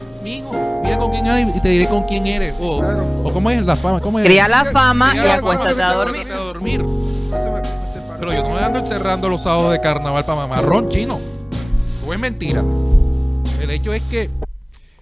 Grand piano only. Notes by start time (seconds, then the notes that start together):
Already playing: C#3 G#3 C4 D#4 G4 D#5
0.51 A#3 C#4 F4 F5
0.55 G#4
0.85 A#4 G5
1.82 G#4 F5
2.78 B3 C#4 D#4 F4 G#4 D#5
6.61 F#3 A#3
6.68 C4 G#4
7.32 F#4 D#5
8.30 G#4 F5
8.61 C4 A#4 F#5
9.62 F#4 D#5
10.56 F3 A#3 C#4 C#5
10.60 F4 G4
12.45 E3 A#3
12.52 C4 G#4
14.42 D#3 G#3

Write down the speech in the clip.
mijo, mira con quién hay y te diré con quién eres. Sí, o, claro. o cómo es la fama, cómo es. Cría la fama Cría y acuéstate dormir. a dormir. Por eso me, me separo. Pero yo no me ando encerrando los sábados de carnaval para mamarrón, chino. O es mentira. El hecho es que